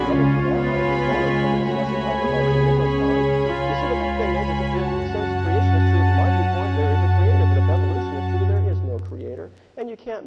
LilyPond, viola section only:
\new Staff \with { instrumentName = "Viola section" } { \time 4/4 \key fis \minor \tempo 4 = 45 cis'8 b8 gis8 a8 b8 cis'8 eis'8 r8 | cis'1 | }